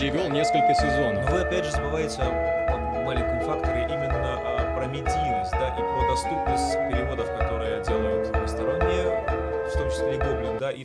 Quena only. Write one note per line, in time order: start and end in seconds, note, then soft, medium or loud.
0.00 0.28 D5 medium
0.33 0.82 F5 loud
0.80 1.27 D5 medium
1.28 1.94 D5 medium
2.16 2.26 G5 medium
2.24 2.73 E5 medium
2.71 2.96 G#5 medium
2.71 2.76 A5 medium
2.95 3.17 E5 medium
3.18 3.45 E5 medium
3.44 3.68 G5 medium
3.66 3.89 E5 medium
3.89 4.10 E5 medium
4.13 4.34 D5 medium
4.36 4.85 E5 medium
5.06 5.49 F#5 loud
5.53 5.78 A5 medium
5.76 6.23 A#5 loud
6.24 6.45 G5 medium
6.46 6.68 F#5 loud
6.69 6.91 E5 medium
6.92 7.15 D5 medium
7.16 7.66 C#5 medium
7.89 8.32 C5 medium
8.53 8.61 D5 medium
8.60 8.82 C5 medium
8.83 9.04 C5 medium
9.07 9.22 E5 medium
9.22 9.31 D5 medium
9.29 10.46 C5 medium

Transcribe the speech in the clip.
шикарно. несколько сезонов. Но вы опять же забываете о, о маленьком факторе именно а, про медийность, да, и про доступность переводов, которые делают а, сторонние, э, в том числе и Гоблин, да, и